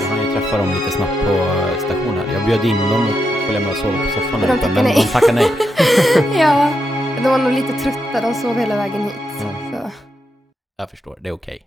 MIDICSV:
0, 0, Header, 1, 6, 480
1, 0, Start_track
1, 0, Key_signature, 4, "minor"
1, 0, Tempo, 405680
1, 769, Time_signature, 4, 2, 24, 8
1, 3648, Tempo, 429185
1, 5088, Tempo, 471328
1, 11359, End_track
2, 0, Start_track
2, 0, Title_t, "Violin section"
2, 0, Program_c, 0, 48
2, 0, Note_on_c, 0, 85, 49
2, 513, Note_on_c, 0, 88, 56
2, 524, Note_off_c, 0, 85, 0
2, 608, Note_off_c, 0, 88, 0
2, 761, Note_on_c, 0, 87, 57
2, 1229, Note_on_c, 0, 80, 53
2, 1237, Note_off_c, 0, 87, 0
2, 2406, Note_off_c, 0, 80, 0
2, 2684, Note_on_c, 0, 80, 57
2, 3128, Note_off_c, 0, 80, 0
2, 3176, Note_on_c, 0, 83, 68
2, 3655, Note_off_c, 0, 83, 0
2, 3663, Note_on_c, 0, 85, 58
2, 4355, Note_on_c, 0, 87, 58
2, 4361, Note_off_c, 0, 85, 0
2, 4444, Note_off_c, 0, 87, 0
2, 4601, Note_on_c, 0, 85, 58
2, 5081, Note_off_c, 0, 85, 0
2, 5085, Note_on_c, 0, 81, 50
2, 6255, Note_off_c, 0, 81, 0
2, 6534, Note_on_c, 0, 85, 33
2, 10435, Note_off_c, 0, 85, 0
2, 11359, End_track
3, 0, Start_track
3, 0, Title_t, "Violin section"
3, 0, Program_c, 1, 48
3, 0, Note_on_c, 1, 64, 43
3, 0, Note_on_c, 1, 73, 40
3, 722, Note_off_c, 1, 64, 0
3, 722, Note_off_c, 1, 73, 0
3, 773, Note_on_c, 1, 66, 38
3, 775, Note_on_c, 1, 72, 44
3, 2634, Note_off_c, 1, 66, 0
3, 2635, Note_off_c, 1, 72, 0
3, 2684, Note_on_c, 1, 64, 46
3, 2684, Note_on_c, 1, 73, 44
3, 4552, Note_off_c, 1, 64, 0
3, 4608, Note_on_c, 1, 66, 38
3, 6241, Note_off_c, 1, 73, 0
3, 6245, Note_off_c, 1, 66, 0
3, 6531, Note_on_c, 1, 68, 30
3, 6536, Note_on_c, 1, 80, 29
3, 10432, Note_off_c, 1, 68, 0
3, 10437, Note_off_c, 1, 80, 0
3, 11359, End_track
4, 0, Start_track
4, 0, Title_t, "Cello section"
4, 0, Program_c, 2, 48
4, 0, Note_on_c, 2, 66, 42
4, 283, Note_on_c, 2, 64, 38
4, 290, Note_off_c, 2, 66, 0
4, 757, Note_off_c, 2, 64, 0
4, 762, Note_on_c, 2, 66, 43
4, 1247, Note_off_c, 2, 66, 0
4, 1247, Note_on_c, 2, 68, 44
4, 1712, Note_off_c, 2, 68, 0
4, 1726, Note_on_c, 2, 68, 49
4, 2193, Note_off_c, 2, 68, 0
4, 2197, Note_on_c, 2, 66, 43
4, 2676, Note_off_c, 2, 66, 0
4, 2682, Note_on_c, 2, 64, 51
4, 3160, Note_off_c, 2, 64, 0
4, 3164, Note_on_c, 2, 68, 46
4, 3640, Note_off_c, 2, 68, 0
4, 3656, Note_on_c, 2, 66, 43
4, 4120, Note_off_c, 2, 66, 0
4, 4122, Note_on_c, 2, 64, 40
4, 4588, Note_off_c, 2, 64, 0
4, 4606, Note_on_c, 2, 69, 48
4, 5088, Note_on_c, 2, 66, 40
4, 5093, Note_off_c, 2, 69, 0
4, 5542, Note_off_c, 2, 66, 0
4, 5558, Note_on_c, 2, 66, 35
4, 6025, Note_off_c, 2, 66, 0
4, 6035, Note_on_c, 2, 69, 31
4, 6282, Note_off_c, 2, 69, 0
4, 6526, Note_on_c, 2, 49, 32
4, 10427, Note_off_c, 2, 49, 0
4, 11359, End_track
5, 0, Start_track
5, 0, Title_t, "Harp"
5, 0, Program_c, 3, 46
5, 0, Note_on_c, 3, 49, 38
5, 0, Note_on_c, 3, 56, 28
5, 0, Note_on_c, 3, 61, 31
5, 0, Note_on_c, 3, 64, 31
5, 46, Note_on_c, 3, 68, 34
5, 274, Note_off_c, 3, 64, 0
5, 288, Note_on_c, 3, 64, 33
5, 512, Note_off_c, 3, 68, 0
5, 526, Note_on_c, 3, 68, 31
5, 753, Note_off_c, 3, 49, 0
5, 767, Note_on_c, 3, 49, 41
5, 787, Note_off_c, 3, 61, 0
5, 789, Note_off_c, 3, 64, 0
5, 994, Note_off_c, 3, 68, 0
5, 1008, Note_on_c, 3, 68, 31
5, 1251, Note_on_c, 3, 66, 31
5, 1473, Note_off_c, 3, 68, 0
5, 1487, Note_on_c, 3, 68, 34
5, 1718, Note_off_c, 3, 49, 0
5, 1732, Note_on_c, 3, 49, 37
5, 1956, Note_off_c, 3, 66, 0
5, 1970, Note_on_c, 3, 66, 37
5, 2204, Note_on_c, 3, 60, 36
5, 2426, Note_off_c, 3, 68, 0
5, 2440, Note_on_c, 3, 68, 36
5, 2663, Note_off_c, 3, 49, 0
5, 2677, Note_on_c, 3, 49, 42
5, 2696, Note_off_c, 3, 56, 0
5, 2699, Note_off_c, 3, 60, 0
5, 2701, Note_off_c, 3, 66, 0
5, 2903, Note_off_c, 3, 68, 0
5, 2917, Note_on_c, 3, 68, 36
5, 3156, Note_on_c, 3, 64, 36
5, 3384, Note_off_c, 3, 68, 0
5, 3398, Note_on_c, 3, 68, 36
5, 3644, Note_on_c, 3, 56, 36
5, 3861, Note_off_c, 3, 68, 0
5, 3875, Note_on_c, 3, 68, 35
5, 4098, Note_off_c, 3, 64, 0
5, 4112, Note_on_c, 3, 64, 35
5, 4339, Note_off_c, 3, 68, 0
5, 4353, Note_on_c, 3, 68, 34
5, 4584, Note_off_c, 3, 49, 0
5, 4597, Note_on_c, 3, 49, 38
5, 4612, Note_off_c, 3, 56, 0
5, 4612, Note_off_c, 3, 64, 0
5, 4614, Note_off_c, 3, 68, 0
5, 4840, Note_on_c, 3, 69, 31
5, 5092, Note_on_c, 3, 66, 29
5, 5307, Note_off_c, 3, 69, 0
5, 5319, Note_on_c, 3, 69, 29
5, 5554, Note_on_c, 3, 57, 27
5, 5781, Note_off_c, 3, 69, 0
5, 5793, Note_on_c, 3, 69, 25
5, 6024, Note_off_c, 3, 66, 0
5, 6037, Note_on_c, 3, 66, 21
5, 6268, Note_off_c, 3, 69, 0
5, 6280, Note_on_c, 3, 69, 19
5, 6513, Note_off_c, 3, 49, 0
5, 6525, Note_on_c, 3, 49, 23
5, 6544, Note_off_c, 3, 69, 0
5, 6546, Note_off_c, 3, 57, 0
5, 6547, Note_off_c, 3, 66, 0
5, 6597, Note_on_c, 3, 61, 25
5, 6669, Note_on_c, 3, 64, 23
5, 6740, Note_on_c, 3, 68, 24
5, 6813, Note_on_c, 3, 76, 24
5, 10497, Note_off_c, 3, 49, 0
5, 10498, Note_off_c, 3, 61, 0
5, 10570, Note_off_c, 3, 64, 0
5, 10641, Note_off_c, 3, 68, 0
5, 10714, Note_off_c, 3, 76, 0
5, 11359, End_track
6, 0, Start_track
6, 0, Title_t, "Viola section"
6, 0, Program_c, 4, 48
6, 0, Note_on_c, 4, 61, 49
6, 2632, Note_off_c, 4, 61, 0
6, 2680, Note_on_c, 4, 61, 54
6, 6239, Note_off_c, 4, 61, 0
6, 6526, Note_on_c, 4, 64, 31
6, 6527, Note_on_c, 4, 61, 31
6, 10427, Note_off_c, 4, 64, 0
6, 10428, Note_off_c, 4, 61, 0
6, 11359, End_track
0, 0, End_of_file